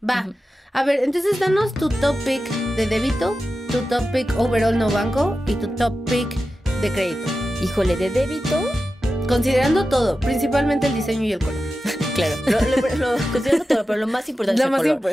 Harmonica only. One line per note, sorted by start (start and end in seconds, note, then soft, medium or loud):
1.94 2.54 A#4 medium
2.53 2.91 D5 loud
2.92 3.14 D5 medium
3.12 3.40 C5 medium
3.41 3.95 A#4 medium
6.67 7.22 A#4 loud
7.27 7.63 D5 medium
7.66 7.84 D5 medium
7.86 8.41 A#4 medium
8.46 8.87 D5 medium
11.43 11.97 A#4 medium
12.02 12.38 D5 loud
12.42 12.60 D5 medium
12.61 12.88 C5 medium
12.90 13.45 A#4 medium